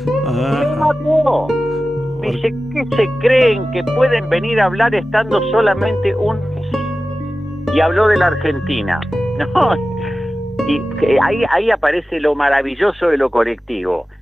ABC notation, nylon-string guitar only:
X:1
M:4/4
L:1/8
Q:1/4=63
K:F#phr
V:1 name="Nylon-string guitar"
c d2 ^A3 c e | d3 =c B2 ^c2 | d c2 B ^A2 c2 |]